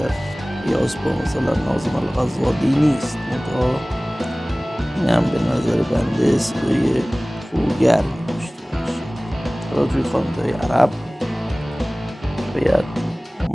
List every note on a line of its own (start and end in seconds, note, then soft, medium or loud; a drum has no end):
0.00 0.12 G5 medium
0.08 0.29 G1 loud
0.08 0.38 G2 loud
0.08 0.38 D3 loud
0.08 0.39 G3 loud
0.08 0.41 B5 loud
0.08 kick loud
0.08 ride loud
0.24 tambourine soft
0.38 0.58 G1 loud
0.38 0.66 G2 medium
0.38 0.67 D3 medium
0.38 0.67 G3 loud
0.38 1.50 G5 medium
0.38 ride medium
0.38 tambourine medium
0.53 tambourine soft
0.67 0.87 G1 medium
0.67 0.96 G2 medium
0.67 0.96 D3 medium
0.67 0.97 G3 loud
0.67 snare loud
0.67 ride loud
0.67 tambourine loud
0.82 tambourine medium
0.95 1.16 G1 loud
0.95 1.25 G2 medium
0.95 1.26 D3 medium
0.95 1.27 G3 medium
0.95 ride medium
1.25 1.46 G1 medium
1.25 1.54 G2 loud
1.25 1.55 D3 loud
1.25 1.55 G3 loud
1.25 kick loud
1.25 ride loud
1.50 2.12 F#5 medium
1.50 ride medium
1.55 1.75 G1 medium
1.55 1.84 G2 medium
1.55 1.84 D3 medium
1.55 1.85 G3 medium
1.55 kick medium
1.55 tambourine medium
1.85 2.25 G1 loud
1.85 2.13 G2 loud
1.85 2.13 D3 medium
1.85 2.15 G3 medium
1.85 snare loud
1.85 ride loud
1.85 tambourine loud
2.13 2.42 G2 loud
2.13 2.42 D3 medium
2.13 2.43 G3 loud
2.13 kick medium
2.13 ride medium
2.13 tambourine medium
2.44 2.64 A1 loud
2.44 2.72 A2 medium
2.44 2.72 E3 loud
2.44 2.74 A3 loud
2.44 kick loud
2.44 crash loud
2.58 tambourine soft
2.72 2.93 A1 loud
2.72 3.01 A2 medium
2.72 3.03 E3 loud
2.72 3.04 A3 loud
2.72 3.04 E5 medium
2.72 ride medium
2.72 tambourine medium
3.01 3.23 A1 medium
3.01 3.30 A2 medium
3.01 3.32 E3 medium
3.01 3.33 A3 medium
3.01 snare loud
3.01 ride loud
3.01 tambourine loud
3.06 3.34 A5 loud
3.17 tambourine medium
3.31 3.51 A1 loud
3.31 3.61 A2 medium
3.31 3.62 E3 medium
3.31 3.63 A3 medium
3.31 3.60 F#5 loud
3.31 ride medium
3.61 3.82 A1 medium
3.61 3.90 A2 loud
3.61 3.90 E3 loud
3.61 3.92 A3 loud
3.61 3.89 E5 loud
3.61 kick loud
3.61 ride loud
3.90 4.10 A1 loud
3.90 4.19 A2 medium
3.90 4.21 E3 medium
3.90 4.21 A3 medium
3.90 4.20 E5 loud
3.90 kick medium
3.90 ride medium
3.90 tambourine medium
4.20 4.60 E2 medium
4.20 4.47 A2 medium
4.20 4.48 E3 medium
4.20 4.49 A3 loud
4.20 4.49 F#5 loud
4.20 snare loud
4.20 ride loud
4.20 tambourine loud
4.48 4.76 A2 medium
4.48 4.77 E3 medium
4.48 4.80 A3 loud
4.48 4.79 E5 medium
4.48 kick medium
4.48 ride medium
4.48 tambourine medium
4.79 4.98 D2 loud
4.79 5.07 D3 loud
4.79 5.08 A3 medium
4.79 5.09 D4 loud
4.79 5.09 F#5 loud
4.79 kick loud
4.79 snare medium
4.79 tambourine soft
4.94 snare medium
5.07 5.28 D2 loud
5.07 5.35 D3 medium
5.07 5.36 A3 medium
5.07 5.38 D4 loud
5.07 5.69 E5 loud
5.07 snare medium
5.07 tambourine medium
5.24 snare medium
5.35 5.57 D2 medium
5.35 5.64 D3 medium
5.35 5.65 A3 medium
5.35 5.66 D4 loud
5.35 snare medium
5.35 tambourine loud
5.52 snare medium
5.52 tambourine medium
5.66 5.87 D2 loud
5.66 5.94 D3 medium
5.66 5.94 A3 medium
5.66 5.94 D4 medium
5.66 5.96 D5 medium
5.66 snare medium
5.66 tambourine soft
5.80 snare medium
5.80 tambourine soft
5.94 6.15 A1 medium
5.94 6.22 A2 loud
5.94 6.23 E3 loud
5.94 6.23 A3 loud
5.94 6.80 C#5 medium
5.94 kick loud
5.94 snare medium
5.94 tambourine soft
6.11 snare medium
6.11 tambourine soft
6.23 6.45 A1 medium
6.23 6.51 A2 medium
6.23 6.52 E3 medium
6.23 6.53 A3 medium
6.23 snare loud
6.23 tambourine medium
6.39 snare medium
6.39 tambourine soft
6.53 6.94 A1 medium
6.53 6.81 A2 medium
6.53 6.82 E3 medium
6.53 6.83 A3 loud
6.53 snare loud
6.53 tambourine loud
6.70 snare medium
6.82 7.10 A2 medium
6.82 7.10 E3 medium
6.82 7.11 A3 medium
6.82 snare loud
6.82 tambourine medium
6.97 snare medium
6.97 tambourine soft
7.11 7.40 A1 loud
7.11 7.40 A2 medium
7.11 7.40 E3 loud
7.11 7.41 A3 loud
7.11 kick loud
7.11 snare loud
7.11 crash loud
7.41 muted distorted electric guitar stroke medium
7.41 muted picked electric bass stroke soft
7.41 ride medium
7.55 7.83 G1 loud
7.55 7.84 G2 medium
7.55 7.85 D3 medium
7.55 7.85 G3 loud
7.55 kick loud
7.70 snare loud
7.70 ride loud
7.70 tambourine loud
7.85 7.99 A1 medium
7.85 7.99 A2 medium
7.85 8.00 E3 medium
7.99 8.14 C2 loud
7.99 8.13 C3 loud
7.99 8.14 G3 loud
7.99 kick loud
7.99 ride medium
7.99 tambourine medium
8.14 8.29 A1 medium
8.14 8.28 A2 medium
8.14 8.28 E3 medium
8.28 8.44 A1 medium
8.28 8.42 A2 medium
8.28 8.44 E3 medium
8.28 snare loud
8.28 ride loud
8.43 muted distorted electric guitar stroke medium
8.43 muted picked electric bass stroke soft
8.43 tambourine medium
8.58 ride medium
8.58 tambourine medium
8.72 9.01 E2 loud
8.72 9.01 E3 loud
8.72 9.02 B3 loud
8.72 9.02 E4 loud
8.72 kick loud
8.72 tambourine soft
8.87 snare loud
8.87 ride loud
8.87 tambourine loud
9.02 9.17 A1 medium
9.02 9.17 A2 medium
9.02 9.16 E3 medium
9.02 tambourine soft
9.16 9.31 A1 medium
9.16 9.31 A2 medium
9.16 9.31 E3 medium
9.16 ride medium
9.16 tambourine medium
9.32 9.86 A1 medium
9.32 9.89 A2 medium
9.32 9.88 E3 loud
9.32 9.90 A3 loud
9.32 kick loud
9.45 kick loud
9.45 snare loud
9.45 ride loud
9.75 ride medium
9.89 10.31 E2 loud
9.89 10.33 E3 medium
9.89 10.33 B3 medium
9.89 10.34 E4 loud
9.89 kick loud
10.04 snare loud
10.04 ride loud
10.04 tambourine loud
10.34 10.47 A1 medium
10.34 10.47 A2 medium
10.34 10.48 E3 medium
10.34 ride medium
10.34 tambourine medium
10.48 10.62 A1 medium
10.48 10.60 A2 medium
10.48 10.61 E3 medium
10.62 10.91 A1 medium
10.62 10.86 A2 medium
10.62 10.86 E3 medium
10.62 kick loud
10.62 snare loud
10.62 ride loud
10.76 tambourine medium
10.91 11.06 A1 medium
10.91 11.05 A2 medium
10.91 11.07 E3 medium
10.91 ride medium
10.91 tambourine medium
11.06 muted distorted electric guitar stroke medium
11.06 muted picked electric bass stroke soft
11.06 tambourine soft
11.20 11.49 A1 loud
11.20 11.48 A2 loud
11.20 11.49 E3 loud
11.20 11.48 A3 loud
11.20 snare loud
11.20 ride loud
11.20 tambourine medium
11.36 tambourine soft
11.48 11.78 D2 loud
11.48 11.78 D3 medium
11.48 11.79 A3 loud
11.48 11.79 D4 loud
11.48 kick loud
11.48 ride medium
11.48 tambourine medium
11.79 12.07 A1 loud
11.79 12.08 A2 loud
11.79 12.09 E3 loud
11.79 12.09 A3 loud
11.79 kick loud
11.79 snare loud
11.79 crash loud
12.09 muted distorted electric guitar stroke medium
12.09 ride medium
12.22 12.51 G1 loud
12.22 12.52 G2 loud
12.22 12.52 D3 loud
12.22 12.52 G3 loud
12.22 kick loud
12.38 snare loud
12.38 ride loud
12.38 tambourine loud
12.53 12.67 A1 medium
12.53 12.68 A2 medium
12.53 12.68 E3 medium
12.67 12.81 C2 loud
12.67 12.82 C3 medium
12.67 12.82 G3 loud
12.67 kick loud
12.67 ride medium
12.67 tambourine medium
12.82 12.96 A1 medium
12.82 12.96 A2 medium
12.82 12.97 E3 medium
12.96 13.11 A1 medium
12.96 13.11 A2 medium
12.96 13.12 E3 medium
12.96 snare loud
12.96 ride loud
13.10 muted distorted electric guitar stroke medium
13.10 tambourine medium
13.24 ride medium
13.24 tambourine medium
13.39 13.47 E2 medium
13.39 13.47 E3 loud
13.39 13.47 B3 loud
13.39 13.47 E4 loud
13.39 kick loud
13.39 tambourine soft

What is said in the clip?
در قیاس با مثلا نازم الغزالی نیست. منتها این هم به نظر بنده صدای خوب گرمی داشته به شکل. حالا توی خانده عرب شاید ام